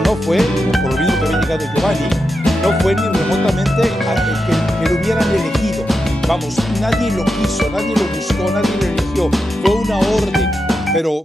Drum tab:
CC |--------|--------|--------|x-------|
HH |xxxxxxxx|xxxxxxxx|xxxxxxx-|-xxxxxxx|
SD |--o---o-|--o---o-|--o---oo|--o---o-|
BD |o---oo--|o---o---|o---oo--|o--oo---|

CC |--------|--------|--------|--------|
HH |xxxxxxxx|xxxxxxxx|xxxxxxxx|xxxxxxxx|
SD |--o---o-|--o---o-|--o---o-|--o---o-|
BD |o--oo---|o--oo---|o--oo---|o--oo---|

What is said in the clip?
no fue, por lo mismo que había llegado Giovanni, no fue ni remotamente que, que lo hubieran elegido Vamos, nadie lo quiso, nadie lo buscó, nadie lo eligió. Fue una orden. pero